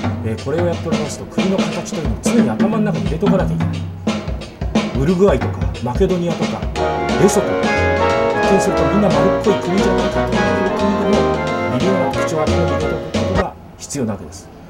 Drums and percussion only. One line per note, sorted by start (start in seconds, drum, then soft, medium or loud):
0.03 floor tom loud
0.37 hi-hat pedal medium
0.58 floor tom loud
0.71 snare soft
0.92 snare loud
1.04 hi-hat pedal medium
1.38 snare loud
1.58 snare loud
1.71 snare soft
1.71 hi-hat pedal medium
1.92 snare medium
2.05 kick medium
2.26 snare loud
2.38 hi-hat pedal medium
2.38 high tom loud
2.59 high tom loud
2.72 mid tom medium
2.93 snare soft
3.05 kick medium
3.05 hi-hat pedal medium
3.26 mid tom loud
3.40 kick medium
3.60 floor tom loud
3.73 hi-hat pedal medium
4.07 snare loud
4.28 kick medium
4.41 hi-hat pedal medium
4.61 kick medium
4.75 snare loud
4.95 kick medium
5.07 hi-hat pedal medium
5.28 kick medium
5.41 floor tom loud
5.61 kick medium
5.74 hi-hat pedal medium
5.95 kick medium
6.08 snare soft
6.29 snare medium
6.41 snare loud
6.41 hi-hat pedal medium
6.62 kick medium
6.75 ride medium
7.09 snare medium
7.09 hi-hat pedal medium
7.09 ride medium
7.29 ride medium
7.63 snare medium
7.63 ride medium
7.76 hi-hat pedal medium
7.96 snare soft
7.96 ride soft
8.09 ride medium
8.30 ride medium
8.43 snare medium
8.43 hi-hat pedal medium
8.43 ride medium
8.64 ride medium
8.77 ride medium
9.10 snare medium
9.10 hi-hat pedal medium
9.10 ride medium
9.44 ride medium
9.65 ride medium
9.77 snare medium
9.77 hi-hat pedal medium
9.77 ride loud
9.98 snare medium
9.98 ride medium
10.32 snare medium
10.32 ride medium
10.45 hi-hat pedal medium
10.66 ride medium
10.79 ride medium
11.13 snare medium
11.13 hi-hat pedal medium
11.13 ride medium
11.34 ride medium
11.47 ride medium
11.80 snare medium
11.80 hi-hat pedal soft
11.80 ride medium
12.13 ride medium
12.47 snare medium
12.47 hi-hat pedal medium
12.47 ride medium
12.68 ride medium
12.80 ride medium
13.14 snare medium
13.14 hi-hat pedal medium
13.14 ride medium
13.35 kick medium
13.35 crash medium